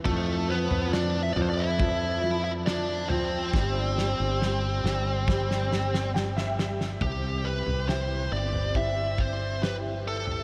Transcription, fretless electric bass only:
\new Staff \with { instrumentName = "Fretless electric bass" } { \clef bass \time 4/4 \key c \major \tempo 4 = 69 f,8. f,8. f,2~ f,8 | g,,8. g,,8. g,,2~ g,,8 | c,8. c,8. g,,2~ g,,8 | }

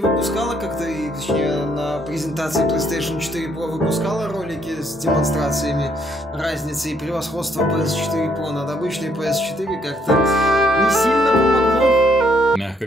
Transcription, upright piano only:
\new Staff \with { instrumentName = "Upright piano" } { \time 6/8 \key c \major \tempo 4. = 48 << { r2. | r2. | r2. | r2 e''8 a''8 |
r2. | } \\ { <c, c d' e' a' c''>4. <c, c e' g' bes' c''>4. | <c, c f' g' a' e''>4. <a,, a, g' a' bes' cis''>4. | <d, d e' f' c'' d''>2. | <g,, g, e' f' a' b'>2. |
<c, c d' ees' e' a' c''>4. <c, c bes c' e' g'>4. | } >> }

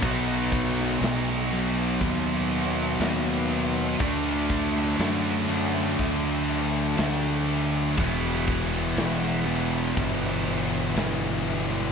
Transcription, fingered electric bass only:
\new Staff \with { instrumentName = "Fingered electric bass" } { \clef bass \time 4/4 \key e \minor \tempo 4 = 60 b,,4 b,,4 dis,4 dis,4 | d,4 fis,4 d,4 d,4 | e,,4 e,,4 g,,4 g,,4 | }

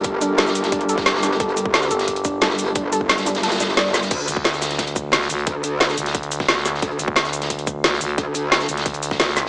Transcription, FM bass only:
\new Staff \with { instrumentName = "FM bass" } { \clef bass \time 4/4 \key g \dorian \tempo 4 = 177 r1 | r4. g,,4. r4 | r1 | r8 d,2~ d,8 d,8 d,8 |
r4. d,4. d,4 | r8 d,2~ d,8 d,8 d,8 | r4. d,4. d,4 | }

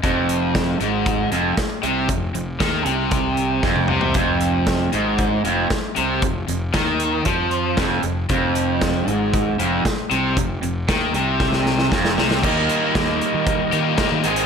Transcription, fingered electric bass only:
\new Staff \with { instrumentName = "Fingered electric bass" } { \clef bass \time 4/4 \key f \minor \tempo 4 = 116 f,,4. aes,,4 f,,8 r8 c,8 | f,,8 f,,8 ees,8 c,4. f,,8 c,8 | f,,4. aes,,4 f,,8 r8 c,8 | f,,8 f,,8 ees,4 f,4 f,,8 f,,8 |
f,,4. aes,,4 f,,8 r8 c,8 | f,,8 f,,8 ees,8 c,4. f,,8 c,8 | ees,8 r8 ees,8 r16 ees8 r16 ees8 r16 ees16 aes,,8 | }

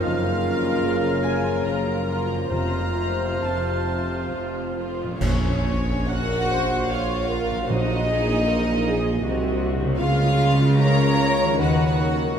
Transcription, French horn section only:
\new Staff \with { instrumentName = "French horn section" } { \clef bass \time 3/4 \key bes \minor \tempo 4 = 73 <des bes>2 <des bes>4 | <c c'>4 <c c'>4. r8 | r2. | r2. |
r2. | }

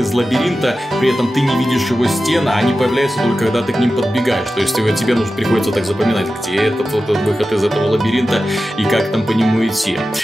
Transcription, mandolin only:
\new Staff \with { instrumentName = "Mandolin" } { \time 4/4 \key g \major \tempo 4 = 212 r4 <b g' d'' g''>8 r4. <b g' d'' g''>8 r8 | r4 <c' e' c'' g''>8 r4. <c' e' c'' g''>8 r8 | r4 <b g' d'' g''>8 r4. <b g' d'' g''>8 r8 | r4 <b g' d'' g''>8 r4. <b g' d'' g''>8 r8 |
r4 <c' e' c'' g''>8 r4. <c' e' c'' g''>8 r8 | r4 <b g' d'' g''>8 r4. <b g' d'' g''>8 r8 | r4 <a fis' d'' a''>8 r4. <a fis' d'' a''>8 r8 | r4 <b g' d'' g''>8 r4. <b g' d'' g''>8 r8 |
r4 <a fis' d'' a''>8 r4. <a fis' d'' a''>8 r8 | }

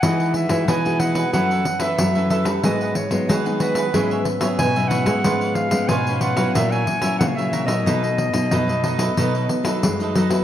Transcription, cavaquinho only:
\new Staff \with { instrumentName = "Cavaquinho" } { \time 4/4 \key e \major \tempo 4 = 92 <e' gis' b' dis''>16 <gis' b' dis''>16 r8 <e' gis' b' dis''>16 <gis' b' dis''>16 <e' gis' b' dis''>16 <gis' b' dis''>16 <e' a' b' e''>16 <a' b' e''>16 r16 <a' b' e''>8 <a' b' e''>16 <e' a' b' e''>16 <a' b' e''>16 | <fis' gis' b' fis''>16 <gis' b' fis''>16 r8 <fis' gis' b' fis''>16 <gis' b' fis''>16 <fis' gis' b' fis''>16 <gis' b' fis''>16 <e' gis' cis'' e''>16 <gis' cis'' e''>16 r16 <gis' cis'' e''>8 <gis' cis'' e''>16 <e' gis' cis'' e''>16 <gis' cis'' e''>16 | <eis' b' cis'' eis''>16 <b' cis'' eis''>16 r8 <eis' b' cis'' eis''>16 <b' cis'' eis''>16 <eis' b' cis'' eis''>16 <b' cis'' eis''>16 <fis' ais' cis'' e''>16 <ais' cis'' e''>16 r16 <ais' cis'' e''>8 <ais' cis'' e''>16 <fis' ais' cis'' e''>16 <ais' cis'' e''>16 | <dis' a' b' dis''>16 <a' b' dis''>16 r8 <dis' a' b' dis''>16 <a' b' dis''>16 <dis' a' b' dis''>16 <a' b' dis''>16 <dis' a' b' dis''>16 <a' b' dis''>16 r16 <a' b' dis''>8 <a' b' dis''>16 <dis' a' b' dis''>16 <a' b' dis''>16 | }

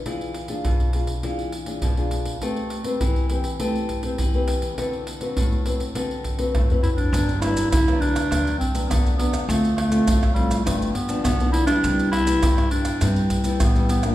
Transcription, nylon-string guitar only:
\new Staff \with { instrumentName = "Nylon-string guitar" } { \time 4/4 \key g \major \tempo 4 = 102 << { <d' f' gis'>8. <d' f' gis'>8. <d' f' gis'>16 r16 <d' f' gis'>8 r16 <d' f' gis'>8 <d' f' gis'>8. | <c' g' b'>8. <c' g' b'>8. <c' g' b'>16 r16 <c' g' b'>8. <c' g' b'>8 <c' g' b'>8. | <c' fis' b'>8 r16 <c' fis' b'>8. <c' fis' b'>16 r16 <c' fis' b'>8. <c' fis' b'>8 <c' fis' b'>8. | <fis b d'>16 r16 <fis b d'>8 r16 <fis b d'>8. <fis b d'>8 r16 <fis b d'>8. <fis b d'>8 |
<a c' f'>8. <a c' f'>8. <a c' f'>8 <f b d'>8 r16 <f b d'>8 <f b d'>8 <g b e'>16~ | <g b e'>8. <g b e'>8. <g b e'>16 r16 <g b e'>8. <g b e'>8 <g b e'>8 <f bes d'>16 | } \\ { e4 b,4 e4 b,4 | a4 e4 a4 e4 | d4 a,4 d4 a,4 | g,4 d4 g,4 d4 |
d4 a,4 g,4 d4 | c4 g,4 c4 g,4 | } >> }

